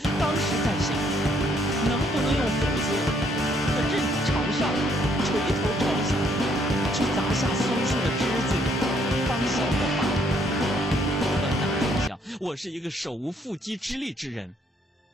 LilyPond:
<<
  \new Staff \with { instrumentName = "Distorted electric guitar" } { \clef bass \time 4/4 \key d \mixolydian \tempo 4 = 199 <g, d g>8 <g, d g>8 <g, d g>8 <g, d g>8 <g, d g>8 <g, d g>8 <g, d g>8 <g, d g>8 | <g, d g>8 <g, d g>8 <g, d g>8 <g, d g>8 <g, d g>8 <g, d g>8 <g, d g>8 <d a d'>8 | <d a d'>8 <d a d'>8 <d a d'>8 <d a d'>8 <d a d'>8 <d a d'>8 <d a d'>8 <d a d'>8 | <d a d'>8 <d a d'>8 <d a d'>8 <d a d'>8 <d a d'>8 <d a d'>8 <d a d'>8 <g, d g>8 |
<g, d g>8 <g, d g>8 <g, d g>8 <g, d g>8 <g, d g>8 <g, d g>8 <g, d g>8 <g, d g>8 | <g, d g>8 <g, d g>8 <g, d g>8 <g, d g>8 <g, d g>8 <g, d g>8 <g, d g>8 <g, d g>8 | <c g c'>8 <c g c'>8 <c g c'>8 <c g c'>8 <c g c'>8 <c g c'>8 <c g c'>8 <c g c'>8 | <c g c'>8 <c g c'>8 <c g c'>8 <c g c'>8 <c g c'>8 <c g c'>8 <c g c'>8 <c g c'>8 |
<g, d g>8 <g, d g>8 <g, d g>8 <g, d g>8 <g, d g>8 <g, d g>8 <g, d g>8 <g, d g>8 | <g, d g>8 <g, d g>8 <g, d g>8 <g, d g>8 <g, d g>8 <g, d g>8 <g, d g>8 <d a d'>8 | }
  \new Staff \with { instrumentName = "Overdriven electric guitar" } { \clef bass \time 4/4 \key d \mixolydian <g, d g>8 <g, d g>8 <g, d g>8 <g, d g>8 <g, d g>8 <g, d g>8 <g, d g>8 <g, d g>8 | <g, d g>8 <g, d g>8 <g, d g>8 <g, d g>8 <g, d g>8 <g, d g>8 <g, d g>8 <d a d'>8 | <d a d'>8 <d a d'>8 <d a d'>8 <d a d'>8 <d a d'>8 <d a d'>8 <d a d'>8 <d a d'>8 | <d a d'>8 <d a d'>8 <d a d'>8 <d a d'>8 <d a d'>8 <d a d'>8 <d a d'>8 <g, d g>8 |
<g, d g>8 <g, d g>8 <g, d g>8 <g, d g>8 <g, d g>8 <g, d g>8 <g, d g>8 <g, d g>8 | <g, d g>8 <g, d g>8 <g, d g>8 <g, d g>8 <g, d g>8 <g, d g>8 <g, d g>8 <g, d g>8 | <c g c'>8 <c g c'>8 <c g c'>8 <c g c'>8 <c g c'>8 <c g c'>8 <c g c'>8 <c g c'>8 | <c g c'>8 <c g c'>8 <c g c'>8 <c g c'>8 <c g c'>8 <c g c'>8 <c g c'>8 <c g c'>8 |
<g, d g>8 <g, d g>8 <g, d g>8 <g, d g>8 <g, d g>8 <g, d g>8 <g, d g>8 <g, d g>8 | <g, d g>8 <g, d g>8 <g, d g>8 <g, d g>8 <g, d g>8 <g, d g>8 <g, d g>8 <d a d'>8 | }
  \new Staff \with { instrumentName = "Picked electric bass" } { \clef bass \time 4/4 \key d \mixolydian g,,8 g,,8 g,,8 d,8 g,4 g,,8 g,,8 | g,,8 g,,8 g,,8 d,8 g,4 g,,8 d,8 | d,8 d,8 d,8 a,8 d4 d,8 d,8 | d,8 d,8 d,8 a,8 d4 a,,8 g,,8 |
g,,8 g,,8 g,,8 d,8 g,4 g,,8 g,,8 | g,,8 g,,8 g,,8 d,8 g,4 g,,8 b,,8 | c,8 c,8 c,8 g,8 c4 c,8 c,8 | c,8 c,8 c,8 g,8 c4 c,8 c,8 |
g,,8 g,,8 g,,8 g,,8 g,,8 d,8 g,,8 g,,8 | g,,8 g,,8 g,,8 g,,8 g,,8 d,8 g,,8 d,8 | }
  \new DrumStaff \with { instrumentName = "Drums" } \drummode { \time 4/4 <hho bd>8 <hho bd>8 hho8 hho8 <hho bd>8 <hho bd>8 hho8 hho8 | <hho bd>8 <hho bd>8 hho8 hho8 <hho bd>8 <hho bd>8 hho8 <hho bd>8 | hho8 <hho bd>8 hho8 hho8 <hho bd>8 <hho bd>8 hho8 hho8 | <hho bd>8 <hho bd>8 hho8 hho8 <bd sn>4 sn8 sn8 |
hho8 <hho bd>8 <hho sn>8 hho8 <hho bd>8 <hho bd>8 <hho sn>8 hho8 | <hho bd>8 <hho bd>8 <hho sn>8 hho8 <hho bd>8 <hho bd>8 <hho sn>8 hho8 | <hho bd>8 <hho bd>8 <hho sn>8 hho8 <hho bd>8 <hho bd>8 <hho sn>8 hho8 | <hho bd>8 <hho bd>8 <hho sn>8 hho8 <hho bd>8 <hho bd>8 sn8 sn8 |
<cymc bd>4 <hho sn>8 bd8 <hho bd>4 <hho sn>4 | <hho bd>4 <hho sn>8 bd8 <hho bd>4 <hho sn>8 bd8 | }
>>